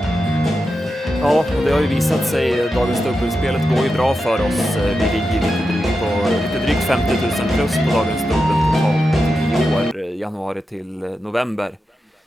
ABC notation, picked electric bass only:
X:1
M:4/4
L:1/8
Q:1/4=145
K:Fm
V:1 name="Picked electric bass" clef=bass
F,,, E,, A,,, F,,, z =B,,, z C,, | F,,, E,, A,,, F,,, z =B,,, A,,, _B,,, | F,,, E,, A,,, F,,, z =B,,, A,,, _B,,, | F,,, F,,, F,, F,, F,,, F,,, F,,, C,, |
F,,, F,,, F,,, C,, F,,, E,, F,,, D,, | E,, E,, E, E, E,, E,, E,, B,, |]